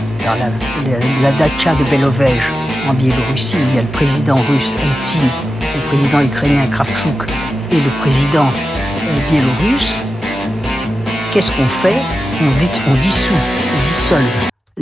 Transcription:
Already playing: picked electric bass A1
0.00 overdriven electric guitar A2
0.09 tambourine
0.19 picked electric bass G1, overdriven electric guitar G2, snare, tambourine, crash
0.39 picked electric bass A1, overdriven electric guitar A2, tambourine
0.51 tambourine
0.60 picked electric bass C2, overdriven electric guitar C3, kick, snare, tambourine, crash
0.80 picked electric bass A1, overdriven electric guitar A2
1.01 picked electric bass A1, overdriven electric guitar A2, snare, tambourine, crash
1.24 tambourine
1.43 picked electric bass C2, overdriven electric guitar C3, kick, snare, tambourine, crash
1.65 tambourine
1.84 picked electric bass E2, overdriven electric guitar E3, snare, tambourine, crash
2.05 picked electric bass A1, overdriven electric guitar A2, tambourine
2.17 tambourine
2.26 picked electric bass D#2, overdriven electric guitar D#3, kick, snare, tambourine, crash
2.66 picked electric bass A1, overdriven electric guitar A2, snare, tambourine, crash
2.87 picked electric bass A1, overdriven electric guitar A2, tambourine
3.10 picked electric bass A1, overdriven electric guitar A2, kick, snare, tambourine, crash
3.29 picked electric bass A1, overdriven electric guitar A2, tambourine
3.51 picked electric bass G1, overdriven electric guitar G2, snare, tambourine, crash
3.72 picked electric bass A1, overdriven electric guitar A2, tambourine
3.83 tambourine
3.93 picked electric bass C2, overdriven electric guitar C3, kick, snare, tambourine, crash
4.15 picked electric bass A1, overdriven electric guitar A2
4.36 picked electric bass A1, overdriven electric guitar A2, snare, tambourine, crash
4.55 tambourine
4.76 picked electric bass C2, overdriven electric guitar C3, kick, snare, tambourine, crash
4.87 tambourine
4.97 tambourine
5.18 picked electric bass E2, overdriven electric guitar E3, snare, tambourine, crash
5.39 picked electric bass A1, overdriven electric guitar A2, tambourine
5.50 tambourine
5.61 picked electric bass D#2, overdriven electric guitar D#3, kick, snare, tambourine, crash
5.83 tambourine
6.02 picked electric bass A1, overdriven electric guitar A2, snare, tambourine, crash
6.22 picked electric bass A1, overdriven electric guitar A2, snare, tambourine
6.34 snare, tambourine
6.45 picked electric bass A1, overdriven electric guitar A2, kick, snare, tambourine, crash
6.65 picked electric bass A1, overdriven electric guitar A2, tambourine
6.76 tambourine
6.86 picked electric bass G1, overdriven electric guitar G2, snare, tambourine, crash
7.07 picked electric bass A1, overdriven electric guitar A2, tambourine
7.18 tambourine
7.28 picked electric bass C2, overdriven electric guitar C3, kick, snare, tambourine, crash
7.49 picked electric bass A1, overdriven electric guitar A2
7.69 picked electric bass A1, overdriven electric guitar A2, snare, tambourine, crash
7.81 tambourine
7.91 tambourine
8.12 picked electric bass C2, overdriven electric guitar C3, kick, snare, tambourine, crash
8.33 tambourine
8.43 tambourine
8.54 picked electric bass E2, overdriven electric guitar E3, snare, tambourine, crash
8.75 picked electric bass G1, overdriven electric guitar G2, kick, tambourine
8.96 picked electric bass A1, overdriven electric guitar A2, snare, tambourine, crash
9.16 picked electric bass G1, overdriven electric guitar G2, kick
9.38 picked electric bass A1, overdriven electric guitar A2, snare, tambourine, crash
9.58 picked electric bass C2, overdriven electric guitar C3, kick, tambourine
9.80 picked electric bass A1, overdriven electric guitar A2, kick, snare, tambourine, crash
10.01 picked electric bass A1, overdriven electric guitar A2, tambourine
10.14 tambourine
10.22 picked electric bass G1, overdriven electric guitar G2, snare, tambourine, crash
10.43 picked electric bass A1, overdriven electric guitar A2, tambourine
10.55 tambourine
10.63 picked electric bass C2, overdriven electric guitar C3, kick, snare, tambourine, crash
10.86 picked electric bass A1, overdriven electric guitar A2
11.05 picked electric bass A1, overdriven electric guitar A2, snare, tambourine, crash
11.27 tambourine
11.47 picked electric bass C2, overdriven electric guitar C3, kick, snare, tambourine, crash
11.59 tambourine
11.68 tambourine
11.88 picked electric bass E2, overdriven electric guitar E3, snare, tambourine, crash
12.09 picked electric bass G1, overdriven electric guitar G2, kick, tambourine
12.21 tambourine
12.31 picked electric bass A1, overdriven electric guitar A2, snare, tambourine, crash
12.43 tambourine
12.52 picked electric bass G1, overdriven electric guitar G2, kick
12.73 picked electric bass A1, overdriven electric guitar A2, snare, tambourine, crash
12.94 picked electric bass C2, overdriven electric guitar C3, kick, tambourine
13.06 tambourine
13.15 picked electric bass B1, overdriven electric guitar B2 F#3 B3, kick, crash, tambourine
13.36 kick, tambourine
13.57 picked electric bass F#2, overdriven electric guitar B2 F#3 B3, snare, open hi-hat, tambourine
13.78 overdriven electric guitar B2 F#3 B3, kick, tambourine
13.98 picked electric bass D2, overdriven electric guitar B2 F#3 B3, kick, open hi-hat
14.21 tambourine
14.39 picked electric bass F#2, overdriven electric guitar B2 F#3 B3, snare, open hi-hat, tambourine

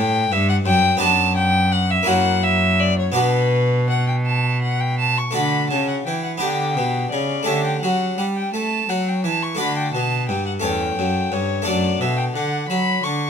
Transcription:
Already playing: harpsichord A2 E4 G4, cello A2, violin G5
0.31 cello G2, harpsichord G2, violin E5
0.49 violin F#5
0.66 harpsichord F#2, cello F#2, violin G5
0.97 cello F#2, harpsichord B3 D4 F#4, violin A5
1.01 harpsichord F#2
1.36 violin G5
1.72 violin F#5
1.90 violin E5
2.03 harpsichord A#3 E4 F#4
2.07 cello F#2, harpsichord F#2, violin F#5
2.43 violin E5
2.80 violin D5
2.99 violin C#5
3.12 harpsichord B3 D4 F#4
3.16 harpsichord B2, cello B2, violin B4
3.90 violin F#5
4.08 violin G5
4.26 violin A5
4.62 violin F#5
4.80 violin G5
4.99 violin A5
5.18 violin C#6
5.31 harpsichord A3 D4 F#4, violin B5
5.35 harpsichord D3, cello D3
5.70 harpsichord C#3, cello C#3, violin A5
5.88 violin F#5
6.06 cello E3, harpsichord E3, violin G5
6.24 violin F#5
6.38 harpsichord B3 D4 G4, violin G5
6.42 cello D3, harpsichord D3
6.77 harpsichord B2, cello B2
7.11 harpsichord C#3, cello C#3, violin D5
7.43 harpsichord A3 C#4 G4, violin E5
7.47 harpsichord D3, cello D3
7.64 violin G5
7.81 cello F#3, harpsichord F#3, violin F#5
8.18 cello G3, harpsichord G3, violin F#5
8.36 violin G5
8.54 cello A3, harpsichord A3, violin A5
8.89 cello F#3, harpsichord F#3, violin F#5
9.08 violin G5
9.24 harpsichord E3, cello E3, violin A5
9.43 violin C#6
9.55 harpsichord A3 D4 F#4
9.59 cello D3, harpsichord D3, violin B5
9.77 violin G5
9.94 cello B2, harpsichord B2, violin A5
10.29 cello G2, harpsichord G2, violin G5
10.46 violin F#5
10.60 cello E2, harpsichord A3 C#4 A4
10.64 harpsichord E2, violin G5
10.98 cello F#2, harpsichord F#2
11.32 harpsichord G2, cello G2, violin C#5
11.62 harpsichord A3 D4 A4
11.66 cello F#2, harpsichord F#2, violin D5
12.00 cello B2, harpsichord B2, violin E5
12.17 violin G5
12.34 cello D3, harpsichord D3, violin F#5
12.69 cello F#3, harpsichord F#3, violin B5
13.03 cello D3, harpsichord D3, violin C#6

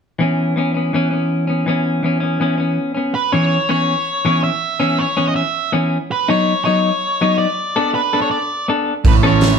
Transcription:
0.19 clean electric guitar E3 B3 C#4
0.56 clean electric guitar E3 B3 C#4
0.74 clean electric guitar B3 C#4
0.93 clean electric guitar E3 B3 C#4
1.11 clean electric guitar B3 C#4
1.47 clean electric guitar B3 C#4
1.66 clean electric guitar E3 B3 C#4
2.03 clean electric guitar E3 B3 C#4
2.20 clean electric guitar B3 C#4
2.40 clean electric guitar E3 B3 C#4
2.58 clean electric guitar B3 C#4
2.95 clean electric guitar B3 C#4
3.15 lead electric guitar B4
3.32 clean electric guitar E3 B3 C#4, lead electric guitar C#5
3.69 clean electric guitar E3 B3 C#4, lead electric guitar C#5
4.25 clean electric guitar E3 B3 C#4
4.44 lead electric guitar E5
4.80 clean electric guitar E3 B3 C#4
5.00 lead electric guitar C#5
5.17 clean electric guitar E3 B3 C#4
5.28 lead electric guitar D#5
5.36 lead electric guitar E5
5.72 clean electric guitar E3 B3 C#4
6.12 lead electric guitar B4
6.28 clean electric guitar F#3 B3 D#4, lead electric guitar C#5
6.65 clean electric guitar F#3 B3 D#4, lead electric guitar C#5
7.21 clean electric guitar F#3 B3 D#4
7.38 lead electric guitar D5
7.76 clean electric guitar B3 D4 A4
7.95 lead electric guitar B4
8.13 clean electric guitar B3 D4 A4
8.22 lead electric guitar C#5
8.31 lead electric guitar D5
8.68 clean electric guitar B3 D4 A4
9.05 picked electric bass A1, distorted electric guitar A2, lead electric guitar B4, kick, open hi-hat
9.23 clean electric guitar E3 B3 C#4 A4, distorted electric guitar C#4, lead electric guitar C#5
9.41 distorted electric guitar E4, snare, open hi-hat

